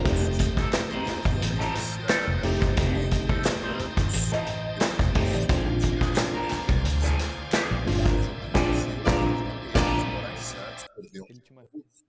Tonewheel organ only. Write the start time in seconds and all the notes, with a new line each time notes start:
0.05 C5 D#5 G5 A5
5.50 D5 F5 G#5
8.22 E5